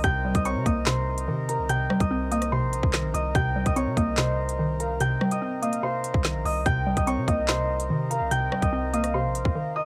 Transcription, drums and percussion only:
0.04 kick loud
0.04 closed hi-hat medium
0.35 kick medium
0.35 closed hi-hat medium
0.45 closed hi-hat medium
0.66 kick loud
0.66 closed hi-hat medium
0.86 snare loud
0.86 clap loud
1.18 closed hi-hat medium
1.49 closed hi-hat medium
1.69 closed hi-hat medium
1.90 cross-stick loud
2.00 kick medium
2.00 closed hi-hat medium
2.32 closed hi-hat medium
2.42 cross-stick medium
2.42 closed hi-hat medium
2.73 closed hi-hat medium
2.83 kick loud
2.93 snare loud
2.93 clap loud
2.93 closed hi-hat medium
3.15 closed hi-hat medium
3.35 kick loud
3.35 closed hi-hat medium
3.66 kick medium
3.66 closed hi-hat medium
3.76 closed hi-hat medium
3.97 kick loud
3.97 closed hi-hat medium
4.17 snare loud
4.17 clap loud
4.49 closed hi-hat medium
4.80 closed hi-hat medium
5.00 closed hi-hat medium
5.21 cross-stick loud
5.31 closed hi-hat medium
5.63 closed hi-hat medium
5.73 closed hi-hat medium
6.04 closed hi-hat medium
6.14 kick loud
6.24 snare loud
6.24 clap medium
6.24 closed hi-hat medium
6.46 open hi-hat medium
6.66 kick loud
6.66 closed hi-hat medium
6.97 kick medium
6.97 closed hi-hat medium
7.07 closed hi-hat medium
7.28 kick loud
7.28 closed hi-hat medium
7.48 snare loud
7.48 clap loud
7.80 closed hi-hat medium
8.11 closed hi-hat medium
8.31 closed hi-hat medium
8.52 cross-stick loud
8.62 kick medium
8.62 closed hi-hat medium
8.94 closed hi-hat medium
9.04 cross-stick medium
9.04 closed hi-hat medium
9.35 closed hi-hat medium
9.45 kick loud

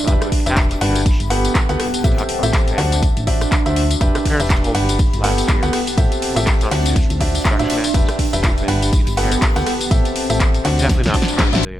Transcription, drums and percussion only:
0.07 kick loud
0.07 closed hi-hat medium
0.07 tambourine medium
0.22 cross-stick medium
0.22 closed hi-hat soft
0.22 tambourine soft
0.32 kick medium
0.32 open hi-hat loud
0.46 closed hi-hat soft
0.46 tambourine medium
0.57 kick loud
0.57 clap loud
0.57 closed hi-hat medium
0.57 tambourine medium
0.71 closed hi-hat soft
0.71 tambourine soft
0.81 open hi-hat loud
0.95 closed hi-hat soft
0.95 tambourine medium
1.06 kick loud
1.06 closed hi-hat medium
1.06 tambourine medium
1.20 closed hi-hat soft
1.20 tambourine soft
1.30 open hi-hat loud
1.45 closed hi-hat soft
1.45 tambourine medium
1.55 kick loud
1.55 clap loud
1.55 closed hi-hat medium
1.55 tambourine medium
1.69 closed hi-hat soft
1.69 tambourine soft
1.80 cross-stick medium
1.80 open hi-hat loud
1.94 closed hi-hat soft
1.94 tambourine medium
2.04 kick loud
2.04 closed hi-hat medium
2.04 tambourine medium
2.18 closed hi-hat soft
2.18 tambourine soft
2.29 open hi-hat loud
2.43 closed hi-hat soft
2.43 tambourine medium
2.53 kick loud
2.53 clap loud
2.53 closed hi-hat medium
2.53 tambourine medium
2.68 closed hi-hat soft
2.68 tambourine soft
2.78 clap soft
2.78 open hi-hat loud
2.92 closed hi-hat soft
2.92 tambourine medium
3.03 kick loud
3.03 closed hi-hat medium
3.03 tambourine medium
3.17 closed hi-hat soft
3.17 tambourine soft
3.27 kick medium
3.27 open hi-hat loud
3.41 cross-stick medium
3.41 closed hi-hat soft
3.41 tambourine medium
3.52 kick loud
3.52 clap loud
3.52 closed hi-hat medium
3.52 tambourine medium
3.66 closed hi-hat soft
3.66 tambourine soft
3.76 open hi-hat loud
3.91 closed hi-hat soft
3.91 tambourine medium
4.01 kick loud
4.01 closed hi-hat medium
4.01 tambourine medium
4.15 cross-stick medium
4.15 closed hi-hat soft
4.15 tambourine soft
4.25 kick medium
4.25 open hi-hat loud
4.25 ride medium
4.40 closed hi-hat soft
4.40 tambourine medium
4.50 kick loud
4.50 clap loud
4.50 closed hi-hat medium
4.50 tambourine medium
4.64 closed hi-hat soft
4.64 tambourine soft
4.75 open hi-hat medium
4.75 ride medium
4.89 closed hi-hat soft
4.89 tambourine medium
4.99 kick loud
4.99 closed hi-hat medium
4.99 tambourine medium
5.13 closed hi-hat soft
5.13 tambourine soft
5.24 open hi-hat loud
5.24 ride medium
5.38 closed hi-hat soft
5.38 tambourine medium
5.48 kick loud
5.48 clap loud
5.48 closed hi-hat medium
5.48 tambourine medium
5.63 closed hi-hat soft
5.63 tambourine soft
5.73 cross-stick medium
5.73 open hi-hat loud
5.73 ride medium
5.87 closed hi-hat soft
5.87 tambourine medium
5.98 kick loud
5.98 closed hi-hat medium
5.98 tambourine medium
6.12 closed hi-hat soft
6.12 tambourine soft
6.22 open hi-hat loud
6.22 ride medium
6.36 closed hi-hat soft
6.36 tambourine medium
6.47 kick loud
6.47 clap loud
6.47 closed hi-hat medium
6.47 tambourine medium
6.61 closed hi-hat soft
6.61 tambourine soft
6.71 clap soft
6.71 open hi-hat medium
6.71 ride medium
6.86 closed hi-hat soft
6.86 tambourine medium
6.96 kick loud
6.96 closed hi-hat medium
6.96 tambourine medium
7.10 closed hi-hat soft
7.10 tambourine soft
7.21 kick medium
7.21 open hi-hat loud
7.21 ride medium
7.35 closed hi-hat soft
7.35 tambourine medium
7.45 kick loud
7.45 clap loud
7.45 closed hi-hat medium
7.45 tambourine medium
7.59 closed hi-hat soft
7.59 tambourine soft
7.70 open hi-hat medium
7.70 ride medium
7.84 closed hi-hat soft
7.84 tambourine medium
7.94 kick loud
7.94 closed hi-hat medium
7.94 tambourine medium
8.09 cross-stick medium
8.09 closed hi-hat soft
8.09 tambourine soft
8.19 kick medium
8.19 open hi-hat loud
8.19 ride medium
8.33 closed hi-hat soft
8.33 tambourine medium
8.44 kick loud
8.44 clap loud
8.44 closed hi-hat medium
8.44 tambourine medium
8.58 closed hi-hat soft
8.58 tambourine soft
8.68 open hi-hat medium
8.68 ride medium
8.82 closed hi-hat soft
8.82 tambourine medium
8.93 kick loud
8.93 closed hi-hat medium
8.93 tambourine medium
9.07 closed hi-hat soft
9.07 tambourine soft
9.17 open hi-hat loud
9.17 ride medium
9.32 closed hi-hat soft
9.32 tambourine medium
9.42 kick loud
9.42 clap loud
9.42 closed hi-hat medium
9.42 tambourine medium
9.56 closed hi-hat soft
9.56 tambourine soft
9.66 cross-stick medium
9.66 open hi-hat medium
9.66 ride medium
9.81 closed hi-hat soft
9.81 tambourine medium
9.91 kick loud
9.91 closed hi-hat medium
9.91 tambourine medium
10.05 closed hi-hat soft
10.05 tambourine soft
10.16 open hi-hat loud
10.16 ride medium
10.30 closed hi-hat soft
10.30 tambourine medium
10.40 kick loud
10.40 clap loud
10.40 closed hi-hat medium
10.40 tambourine medium
10.54 closed hi-hat soft
10.54 tambourine soft
10.65 clap soft
10.65 open hi-hat medium
10.65 ride medium
10.79 closed hi-hat soft
10.79 tambourine medium
10.89 kick loud
10.89 snare medium
10.89 closed hi-hat medium
10.89 tambourine medium
11.04 snare medium
11.04 closed hi-hat soft
11.04 tambourine soft
11.14 kick medium
11.14 open hi-hat loud
11.14 ride medium
11.22 snare medium
11.28 closed hi-hat soft
11.28 tambourine medium
11.39 kick loud
11.39 snare medium
11.39 clap loud
11.39 closed hi-hat medium
11.39 tambourine medium
11.53 snare loud
11.53 closed hi-hat soft
11.53 tambourine soft

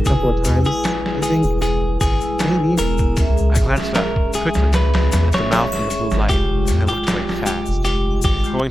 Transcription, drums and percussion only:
0.05 kick loud
0.05 open hi-hat medium
0.05 shaker medium
0.45 open hi-hat medium
0.45 shaker medium
0.65 closed hi-hat soft
0.65 shaker soft
0.84 snare loud
0.84 open hi-hat medium
0.84 shaker soft
1.06 snare soft
1.22 open hi-hat medium
1.22 shaker medium
1.43 shaker soft
1.62 open hi-hat medium
1.62 shaker soft
2.01 kick medium
2.01 open hi-hat medium
2.01 shaker medium
2.21 shaker soft
2.39 snare loud
2.39 open hi-hat medium
2.39 shaker soft
2.77 open hi-hat medium
2.77 triangle medium
2.77 shaker medium
2.98 kick medium
2.98 shaker soft
3.17 kick loud
3.17 open hi-hat medium
3.17 shaker medium
3.38 shaker soft
3.55 kick medium
3.55 open hi-hat medium
3.55 shaker loud
3.76 snare soft
3.76 shaker soft
3.95 snare loud
3.95 open hi-hat medium
3.95 shaker soft
4.16 kick medium
4.33 open hi-hat medium
4.33 shaker medium
4.54 snare medium
4.54 shaker soft
4.73 snare loud
4.73 open hi-hat medium
4.73 shaker soft
4.94 snare loud
4.94 open hi-hat medium
5.12 snare medium
5.12 open hi-hat medium
5.12 shaker medium
5.32 snare loud
5.32 open hi-hat medium
5.32 shaker soft
5.52 snare loud
5.52 open hi-hat medium
5.52 shaker medium
5.72 snare soft
5.72 triangle medium
5.90 open hi-hat medium
5.90 shaker medium
6.11 snare medium
6.11 shaker soft
6.29 kick loud
6.29 open hi-hat medium
6.29 shaker soft
6.67 open hi-hat medium
6.67 shaker medium
6.88 closed hi-hat soft
6.88 shaker soft
7.07 snare loud
7.07 open hi-hat medium
7.07 shaker soft
7.29 snare medium
7.46 open hi-hat medium
7.46 shaker medium
7.66 shaker soft
7.85 open hi-hat medium
7.85 shaker medium
8.22 kick medium
8.22 open hi-hat medium
8.22 shaker medium
8.44 shaker soft

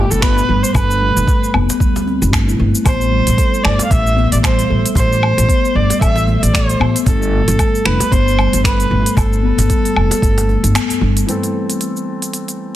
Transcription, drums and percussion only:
0.11 cabasa medium
0.22 finger snap medium
0.22 kick loud
0.22 cabasa medium
0.38 cabasa soft
0.64 cabasa medium
0.74 cajon bass medium
0.74 kick loud
0.74 cabasa medium
0.74 low woodblock medium
0.91 cabasa soft
1.17 cabasa medium
1.27 kick loud
1.27 cabasa medium
1.44 cabasa soft
1.54 low woodblock medium
1.70 cajon slap medium
1.70 cabasa medium
1.80 kick loud
1.80 cabasa medium
1.96 cajon slap medium
1.96 cabasa soft
2.07 cajon slap soft
2.22 cabasa medium
2.33 finger snap medium
2.33 kick loud
2.33 cabasa medium
2.33 low woodblock medium
2.49 cabasa soft
2.75 cabasa medium
2.85 kick loud
2.85 cajon bass medium
2.85 open hi-hat medium
2.85 cabasa medium
2.85 low woodblock medium
3.01 cabasa soft
3.27 open hi-hat soft
3.27 cabasa medium
3.38 kick loud
3.38 open hi-hat soft
3.38 cabasa soft
3.54 cabasa soft
3.65 finger snap medium
3.65 low woodblock medium
3.79 cajon slap medium
3.79 open hi-hat soft
3.79 cabasa medium
3.91 kick loud
3.91 open hi-hat medium
3.91 cabasa medium
4.07 cabasa soft
4.18 cajon slap soft
4.32 open hi-hat soft
4.32 cabasa medium
4.43 finger snap medium
4.43 kick loud
4.43 open hi-hat medium
4.43 cabasa medium
4.43 low woodblock medium
4.59 open hi-hat soft
4.59 cabasa soft
4.86 open hi-hat soft
4.86 cabasa medium
4.95 cajon bass medium
4.95 kick loud
4.95 open hi-hat medium
4.95 cabasa medium
5.13 cabasa soft
5.23 low woodblock medium
5.38 open hi-hat soft
5.38 cabasa medium
5.49 kick loud
5.49 open hi-hat medium
5.49 cabasa medium
5.65 cabasa soft
5.90 cajon slap medium
5.90 open hi-hat soft
5.90 cabasa medium
6.01 kick loud
6.01 open hi-hat medium
6.01 cabasa medium
6.01 low woodblock medium
6.16 cajon slap medium
6.16 cabasa soft
6.27 cajon slap soft
6.43 open hi-hat soft
6.43 cabasa medium
6.54 finger snap medium
6.54 kick loud
6.54 open hi-hat medium
6.54 cabasa medium
6.69 open hi-hat soft
6.69 cabasa soft
6.81 low woodblock medium
6.96 open hi-hat soft
6.96 cabasa medium
7.06 cajon bass medium
7.06 kick loud
7.06 open hi-hat medium
7.06 cabasa medium
7.22 cabasa soft
7.48 open hi-hat soft
7.48 cabasa medium
7.59 kick loud
7.59 open hi-hat medium
7.59 cabasa medium
7.59 low woodblock medium
7.75 cabasa soft
7.85 finger snap medium
8.00 cajon slap medium
8.00 open hi-hat soft
8.00 cabasa medium
8.12 kick loud
8.12 open hi-hat medium
8.12 cabasa medium
8.28 cabasa soft
8.38 cajon slap soft
8.38 low woodblock medium
8.53 open hi-hat soft
8.53 cabasa medium
8.64 finger snap medium
8.64 kick loud
8.64 open hi-hat medium
8.64 cabasa medium
8.80 open hi-hat soft
8.80 cabasa soft
9.06 open hi-hat soft
9.06 cabasa medium
9.17 cajon bass medium
9.17 kick loud
9.17 open hi-hat medium
9.17 cabasa medium
9.17 low woodblock medium
9.33 cabasa soft
9.58 cajon bass medium
9.58 open hi-hat soft
9.58 cabasa medium
9.70 kick loud
9.70 open hi-hat medium
9.70 cabasa medium
9.85 open hi-hat soft
9.85 cabasa soft
9.96 low woodblock medium
10.11 cajon slap medium
10.11 open hi-hat soft
10.11 cabasa medium
10.22 kick loud
10.22 open hi-hat medium
10.22 cabasa medium
10.38 cajon slap medium
10.38 open hi-hat soft
10.38 cabasa soft
10.49 cajon slap soft
10.64 open hi-hat soft
10.64 cabasa medium
10.75 finger snap medium
10.75 open hi-hat medium
10.75 cabasa medium
10.75 low woodblock medium
10.90 cajon slap soft
10.90 open hi-hat soft
10.90 cabasa soft
11.17 open hi-hat soft
11.17 cabasa medium
11.29 open hi-hat medium
11.29 cabasa soft
11.43 open hi-hat soft
11.43 cabasa soft
11.70 open hi-hat soft
11.70 cabasa medium
11.81 open hi-hat soft
11.81 cabasa soft
11.96 cabasa soft
12.22 open hi-hat soft
12.22 cabasa medium
12.33 open hi-hat soft
12.33 cabasa soft
12.48 open hi-hat soft
12.48 cabasa soft

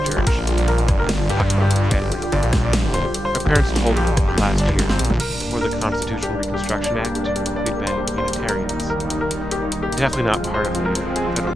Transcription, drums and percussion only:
0.06 open hi-hat medium
0.11 closed hi-hat medium
0.27 kick loud
0.27 closed hi-hat medium
0.27 ride medium
0.47 closed hi-hat soft
0.58 closed hi-hat soft
0.68 ride soft
0.78 closed hi-hat soft
0.88 kick loud
0.88 cross-stick medium
0.88 closed hi-hat soft
1.09 snare loud
1.09 closed hi-hat medium
1.09 ride medium
1.30 closed hi-hat medium
1.40 kick medium
1.40 cross-stick medium
1.50 closed hi-hat medium
1.50 ride medium
1.71 open hi-hat medium
1.76 closed hi-hat medium
1.91 kick loud
1.91 closed hi-hat medium
1.91 ride medium
2.12 closed hi-hat medium
2.22 closed hi-hat soft
2.32 ride soft
2.43 closed hi-hat soft
2.53 kick loud
2.53 cross-stick medium
2.53 snare medium
2.53 closed hi-hat medium
2.73 snare loud
2.73 closed hi-hat medium
2.73 ride medium
2.94 closed hi-hat medium
3.14 closed hi-hat medium
3.14 ride medium
3.35 open hi-hat loud
3.40 closed hi-hat medium
3.56 kick loud
3.56 closed hi-hat medium
3.56 ride medium
3.76 snare medium
3.76 closed hi-hat medium
3.87 closed hi-hat soft
3.97 ride soft
4.07 closed hi-hat soft
4.17 kick loud
4.17 cross-stick medium
4.17 closed hi-hat medium
4.38 snare loud
4.38 closed hi-hat medium
4.38 ride medium
4.58 closed hi-hat medium
4.69 kick medium
4.69 cross-stick medium
4.79 snare medium
4.79 closed hi-hat medium
4.79 ride soft
4.89 snare medium
4.99 open hi-hat loud
5.05 closed hi-hat medium
5.10 mid tom medium
5.20 closed hi-hat medium
5.20 crash medium
5.40 closed hi-hat medium
5.51 closed hi-hat soft
5.71 closed hi-hat soft
5.81 closed hi-hat soft
6.02 closed hi-hat medium
6.23 closed hi-hat medium
6.43 closed hi-hat medium
6.64 closed hi-hat soft
6.69 closed hi-hat medium
6.84 closed hi-hat medium
7.05 closed hi-hat medium
7.15 closed hi-hat soft
7.36 closed hi-hat soft
7.46 closed hi-hat medium
7.66 closed hi-hat medium
7.87 closed hi-hat medium
8.08 closed hi-hat medium
8.28 closed hi-hat soft
8.33 closed hi-hat medium
8.49 closed hi-hat medium
8.69 closed hi-hat medium
8.80 closed hi-hat soft
9.00 closed hi-hat soft
9.10 closed hi-hat medium
9.31 closed hi-hat medium
9.51 closed hi-hat soft
9.72 closed hi-hat medium
9.92 closed hi-hat soft
9.98 closed hi-hat medium
10.13 closed hi-hat medium
10.34 closed hi-hat soft
10.44 closed hi-hat soft
10.65 closed hi-hat soft
10.75 closed hi-hat soft
10.95 closed hi-hat medium
11.16 closed hi-hat soft
11.36 closed hi-hat medium

